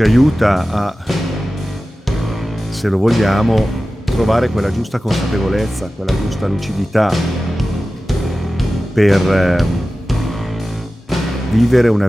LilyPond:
<<
  \new Staff \with { instrumentName = "Picked electric bass" } { \clef bass \time 4/4 \key e \minor \tempo 4 = 60 e,,4 g,,4 a,,4 c,4 | e,,4 b,,4 g,,4 e,,4 | e,,4 g,,4 a,,4 c,4 | }
  \new DrumStaff \with { instrumentName = "Drums" } \drummode { \time 4/4 <hho bd>8 hho8 <hho sn>8 hho8 <hho bd>8 hho8 <hho sn>8 <hho bd>8 | <hho bd>8 hho8 <hho sn>8 hho8 <hho bd>8 hho8 <hho sn>8 <hho bd>8 | <hho bd>8 <hho bd>8 <hho sn>8 <hho bd>8 <hho bd>8 hho8 <hho sn>8 hho8 | }
>>